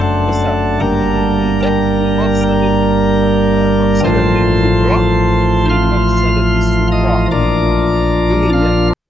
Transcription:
0.00 0.78 F#1 medium
0.00 0.78 F#2 medium
0.00 0.78 A3 soft
0.00 0.78 D4 soft
0.00 0.79 A4 medium
0.00 0.79 F#5 medium
0.00 0.80 A5 medium
0.80 4.00 G1 medium
0.80 4.00 G2 medium
0.80 4.00 G3 soft
0.80 4.00 A#3 soft
0.80 4.00 D4 soft
0.80 1.60 A#4 medium
0.80 1.60 G5 medium
0.80 1.60 A#5 loud
1.63 2.41 A#4 medium
1.63 2.41 G5 medium
1.63 2.41 A#5 medium
2.43 4.00 A#4 medium
2.43 4.00 G5 medium
2.43 4.00 A#5 loud
4.04 7.27 A1 medium
4.04 7.27 A2 medium
4.04 7.27 F3 soft
4.04 7.27 A3 soft
4.04 7.27 F4 medium
4.04 5.65 C5 medium
4.04 5.65 A5 medium
4.04 5.65 C6 loud
5.69 6.88 F5 loud
5.69 6.88 C6 medium
5.69 6.87 F6 loud
6.91 7.26 D#5 medium
6.91 7.26 D#6 loud
7.31 8.90 A#1 medium
7.31 8.90 A#2 medium
7.31 8.90 F3 medium
7.31 8.90 D4 medium
7.31 8.90 F4 medium
7.31 8.50 D5 medium
7.31 8.49 A#5 medium
7.31 8.49 D6 loud
8.53 8.88 F5 medium
8.53 8.88 F6 loud

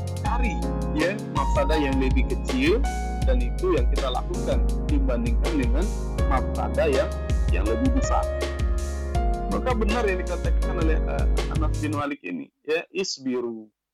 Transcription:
0.00 0.24 F#2 medium
0.00 0.22 C#3 medium
0.00 0.28 F3 medium
0.00 3.18 F3 medium
0.00 0.28 G#3 soft
0.00 0.28 A#3 medium
0.00 3.18 A#3 medium
0.00 0.28 D#5 loud
0.00 0.27 F5 loud
0.00 0.28 F#5 loud
0.07 closed hi-hat medium
0.17 closed hi-hat medium
0.25 0.97 A#1 loud
0.25 3.19 C#3 medium
0.25 9.11 G#3 medium
0.25 0.95 G#5 loud
0.25 kick loud
0.25 closed hi-hat medium
0.44 closed hi-hat medium
0.62 1.12 C#3 medium
0.62 1.12 G#3 medium
0.62 1.13 C4 medium
0.62 closed hi-hat medium
0.82 closed hi-hat medium
1.00 snare loud
1.00 closed hi-hat medium
1.19 closed hi-hat medium
1.35 1.90 A#1 loud
1.35 1.74 A#5 loud
1.35 kick loud
1.35 open hi-hat medium
1.56 kick medium
1.56 closed hi-hat medium
1.73 2.88 G#5 loud
1.73 closed hi-hat medium
1.93 2.64 A#1 loud
1.93 kick medium
1.93 closed hi-hat medium
2.11 kick loud
2.30 closed hi-hat medium
2.48 snare loud
2.48 closed hi-hat medium
2.66 3.20 A#1 loud
2.66 kick loud
2.66 closed hi-hat medium
2.84 5.03 F#5 loud
2.84 open hi-hat medium
3.22 3.76 G#1 loud
3.22 9.11 C3 medium
3.22 6.16 D#3 medium
3.22 6.16 F#4 medium
3.22 kick loud
3.22 closed hi-hat medium
3.40 closed hi-hat medium
3.59 closed hi-hat medium
3.78 4.49 G#1 medium
3.78 kick medium
3.78 closed hi-hat medium
3.96 snare loud
3.96 closed hi-hat medium
4.15 closed hi-hat medium
4.33 4.83 C3 medium
4.33 4.83 F#3 medium
4.33 4.83 A#3 medium
4.33 open hi-hat medium
4.52 4.88 G#1 loud
4.52 kick medium
4.52 closed hi-hat soft
4.69 closed hi-hat medium
4.89 5.25 G#1 loud
4.89 kick loud
4.89 closed hi-hat medium
5.26 5.62 G#1 loud
5.26 kick medium
5.26 closed hi-hat medium
5.44 6.14 A#4 medium
5.44 snare loud
5.44 closed hi-hat medium
5.63 6.17 G#1 loud
5.63 kick loud
5.63 closed hi-hat medium
5.82 open hi-hat medium
6.18 7.26 C#2 loud
6.18 6.69 C3 medium
6.18 6.68 D#3 medium
6.18 6.68 F3 medium
6.18 10.59 F4 medium
6.18 6.95 C#5 medium
6.18 kick loud
6.18 closed hi-hat medium
6.37 closed hi-hat medium
6.55 closed hi-hat medium
6.74 closed hi-hat medium
6.92 7.69 D#5 medium
6.92 snare loud
6.92 closed hi-hat medium
7.12 closed hi-hat medium
7.30 7.83 C#2 loud
7.30 kick loud
7.30 open hi-hat medium
7.48 kick medium
7.48 closed hi-hat soft
7.66 7.98 C#5 loud
7.66 closed hi-hat medium
7.85 8.57 C#2 loud
7.85 kick medium
7.85 closed hi-hat medium
7.96 8.03 D5 medium
8.04 9.18 D#5 loud
8.04 kick medium
8.23 closed hi-hat medium
8.41 snare loud
8.41 closed hi-hat medium
8.59 9.13 C#2 loud
8.59 kick loud
8.59 closed hi-hat medium
8.78 open hi-hat medium
9.14 9.54 F#1 loud
9.14 12.01 C#3 medium
9.14 10.59 F3 medium
9.14 10.59 G#3 medium
9.14 10.61 A#3 medium
9.14 10.60 A#3 medium
9.14 9.91 F5 loud
9.14 kick loud
9.14 closed hi-hat medium
9.34 closed hi-hat medium
9.51 9.70 A#1 loud
9.51 closed hi-hat medium
9.70 10.42 A#1 loud
9.70 kick medium
9.70 closed hi-hat medium
9.89 10.61 C#5 medium
9.89 snare loud
9.89 closed hi-hat medium
10.08 closed hi-hat medium
10.27 open hi-hat medium
10.45 10.80 G#1 loud
10.45 kick medium
10.45 closed hi-hat soft
10.62 12.01 C#3 medium
10.62 12.01 F#3 medium
10.62 12.01 G#3 medium
10.62 12.01 A#3 medium
10.62 12.01 D#4 medium
10.62 11.33 C#5 medium
10.62 closed hi-hat medium
10.82 11.17 G#1 loud
10.82 kick loud
10.82 closed hi-hat medium
11.19 11.54 G#1 loud
11.19 kick medium
11.19 closed hi-hat medium
11.37 snare loud
11.37 closed hi-hat medium
11.55 12.01 G#2 loud
11.55 kick medium
11.55 closed hi-hat medium
11.74 closed hi-hat soft
11.74 open hi-hat medium
11.83 closed hi-hat medium
11.93 closed hi-hat medium

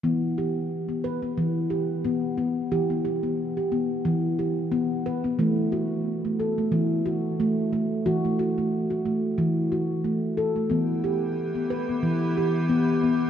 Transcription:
0.03 1.09 E3 medium
0.03 0.38 B3 medium
0.38 0.71 G4 medium
0.89 1.04 B3 soft
1.04 1.23 B4 medium
1.22 1.56 B3 medium
1.38 1.91 E3 medium
1.70 2.04 G4 medium
2.05 2.36 B3 medium
2.38 2.71 B3 medium
2.72 3.77 E3 medium
2.72 2.90 G4 medium
2.90 3.05 B3 medium
3.05 3.24 G4 medium
3.23 3.57 B3 medium
3.57 3.72 G4 medium
3.72 4.05 B3 medium
4.05 4.58 E3 medium
4.39 4.72 G4 medium
4.72 5.23 B3 medium
5.06 5.24 B4 medium
5.24 5.39 B3 medium
5.39 6.44 E3 medium
5.39 5.72 A3 medium
5.72 6.06 F#4 medium
6.25 6.39 A3 medium
6.40 6.58 A4 medium
6.58 6.91 A3 medium
6.72 7.24 E3 medium
7.06 7.39 F#4 medium
7.40 7.71 A3 medium
7.73 8.06 A3 medium
8.06 9.10 E3 medium
8.06 8.24 F#4 medium
8.25 8.39 A3 medium
8.39 8.57 F#4 medium
8.58 8.91 A3 medium
8.90 9.05 F#4 medium
9.05 9.38 A3 medium
9.38 9.90 E3 medium
9.72 10.05 F#4 medium
10.04 10.38 A3 medium
10.37 10.56 A4 medium
10.56 10.71 A3 medium
10.70 13.29 E3 medium
10.70 11.75 E3 medium
10.70 11.03 B3 medium
10.70 13.29 B3 medium
10.70 13.29 G4 medium
11.04 11.37 G4 medium
11.55 11.70 B3 medium
11.70 11.89 B4 medium
11.89 12.22 B3 medium
12.03 12.55 E3 medium
12.37 12.70 G4 medium
12.69 13.02 B3 medium
13.03 13.29 B3 medium

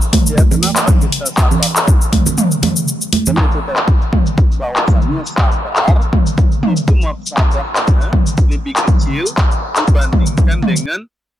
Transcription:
0.01 shaker soft
0.13 kick medium
0.13 mid tom medium
0.13 open hi-hat medium
0.13 high conga medium
0.27 shaker medium
0.38 kick loud
0.38 high conga medium
0.38 shaker medium
0.51 low conga medium
0.51 shaker soft
0.63 open hi-hat medium
0.63 high conga medium
0.76 clap medium
0.76 shaker medium
0.88 kick loud
0.88 mid tom medium
0.88 shaker medium
1.01 shaker soft
1.12 open hi-hat medium
1.26 shaker medium
1.38 kick loud
1.38 clap medium
1.38 shaker medium
1.51 low conga medium
1.51 shaker soft
1.63 open hi-hat medium
1.76 clap medium
1.76 shaker medium
1.88 kick loud
1.88 shaker medium
2.02 shaker soft
2.13 kick medium
2.13 mid tom medium
2.13 open hi-hat medium
2.13 high conga medium
2.26 low conga medium
2.26 shaker medium
2.38 mid tom medium
2.38 shaker medium
2.52 shaker soft
2.63 mid tom medium
2.63 open hi-hat medium
2.63 high conga medium
2.63 low conga loud
2.76 shaker medium
2.88 shaker medium
3.01 shaker soft
3.13 open hi-hat medium
3.13 high conga loud
3.26 low conga medium
3.26 shaker medium
3.38 kick loud
3.38 clap medium
3.38 shaker medium
3.51 shaker soft
3.76 clap medium
3.76 shaker medium
3.88 kick loud
3.88 shaker medium
4.02 shaker soft
4.13 kick medium
4.13 mid tom medium
4.26 shaker medium
4.38 kick loud
4.38 shaker medium
4.52 shaker soft
4.76 clap medium
4.76 shaker medium
4.88 kick loud
4.88 mid tom medium
4.88 shaker medium
5.02 shaker soft
5.27 shaker medium
5.38 kick loud
5.38 clap medium
5.38 shaker medium
5.52 shaker soft
5.76 clap medium
5.76 shaker medium
5.88 kick loud
5.88 shaker medium
6.01 shaker soft
6.13 kick medium
6.13 mid tom medium
6.27 shaker medium
6.38 kick loud
6.38 mid tom medium
6.38 shaker medium
6.52 shaker soft
6.63 mid tom medium
6.77 shaker medium
6.88 kick loud
6.88 shaker medium
7.01 shaker soft
7.26 shaker medium
7.37 kick loud
7.37 clap medium
7.37 shaker medium
7.51 shaker soft
7.76 clap medium
7.76 shaker medium
7.88 kick loud
7.88 shaker medium
8.01 shaker soft
8.13 kick medium
8.13 mid tom medium
8.27 shaker medium
8.38 kick loud
8.38 shaker medium
8.51 shaker soft
8.76 clap medium
8.76 shaker medium
8.88 kick loud
8.88 mid tom medium
8.88 shaker medium
9.01 shaker soft
9.26 shaker medium
9.38 kick loud
9.38 clap medium
9.38 shaker medium
9.51 shaker soft
9.76 clap medium
9.76 shaker medium
9.88 kick loud
9.88 shaker medium
10.01 shaker soft
10.13 kick medium
10.13 mid tom medium
10.26 shaker medium
10.38 kick loud
10.38 mid tom medium
10.38 shaker medium
10.51 shaker soft
10.63 mid tom medium
10.76 shaker medium

